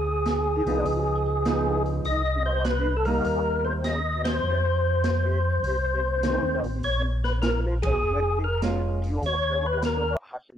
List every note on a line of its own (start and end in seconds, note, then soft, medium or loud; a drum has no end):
0.00 0.62 D2 medium
0.00 1.83 G#4 medium
0.26 snare medium
0.26 closed hi-hat soft
0.66 0.84 C2 medium
0.66 1.42 F3 medium
0.66 1.42 B3 medium
0.66 1.42 D#4 medium
0.66 open hi-hat soft
0.85 2.01 C#2 medium
0.85 open hi-hat soft
1.45 2.05 F3 medium
1.45 2.06 B3 medium
1.45 2.06 D#4 medium
1.45 snare medium
1.45 closed hi-hat soft
1.86 open hi-hat soft
2.05 3.21 C2 medium
2.05 2.43 D#5 loud
2.05 open hi-hat soft
2.46 2.65 C5 medium
2.65 2.97 B4 medium
2.65 snare medium
2.65 closed hi-hat soft
2.97 3.06 A4 medium
3.05 3.81 G3 medium
3.05 3.81 A#3 medium
3.05 3.81 D#4 medium
3.05 3.67 A#4 medium
3.05 open hi-hat soft
3.25 4.40 D#2 medium
3.25 open hi-hat soft
3.65 3.73 C5 medium
3.84 4.22 D#5 medium
3.84 snare medium
3.84 closed hi-hat soft
4.24 6.60 C5 medium
4.24 snare medium
4.24 ride medium
4.44 5.59 F2 medium
5.04 snare medium
5.04 closed hi-hat medium
5.63 6.39 C2 medium
5.63 open hi-hat soft
6.23 6.60 D#3 medium
6.23 6.60 A3 medium
6.23 6.60 C4 medium
6.23 snare medium
6.23 closed hi-hat medium
6.42 6.61 D#2 medium
6.63 6.81 A1 medium
6.63 open hi-hat soft
6.82 7.99 A#1 medium
6.82 7.02 C#5 loud
6.82 open hi-hat soft
7.24 7.33 B4 medium
7.24 snare soft
7.42 7.60 A#4 medium
7.42 snare medium
7.42 closed hi-hat soft
7.82 8.39 G#4 loud
7.82 kick medium
7.82 ride medium
8.03 9.19 F1 medium
8.44 8.62 A#4 medium
8.62 8.99 G#3 medium
8.62 9.00 C#4 medium
8.62 9.00 F4 medium
8.62 snare medium
8.62 closed hi-hat medium
9.04 open hi-hat soft
9.22 10.17 D#2 medium
9.22 open hi-hat soft
9.26 9.66 C#5 loud
9.66 9.83 B4 medium
9.82 10.17 A#4 medium
9.82 snare medium
9.82 closed hi-hat medium